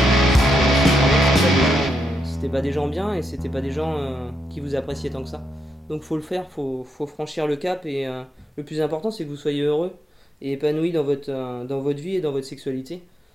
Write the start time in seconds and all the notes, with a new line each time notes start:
Already playing: B1 G#3 C#4 E4
0.11 C#3 G#3 C#4 E4
0.35 C#2 C#3 G#3 C#4 E4, kick, closed hi-hat
0.60 C#2 C#3 G#3 C#4 E4
0.85 C#2 C#3 G#3 C#4 E4, snare, closed hi-hat
1.10 C#2 C#3 G#3 C#4 E4
1.36 F#2 C#3 G#3 C#4 E4, snare, closed hi-hat
1.61 D#2 C#3 G#3 C#4 E4
1.86 E2
3.38 E2
4.90 D#2
6.41 D#2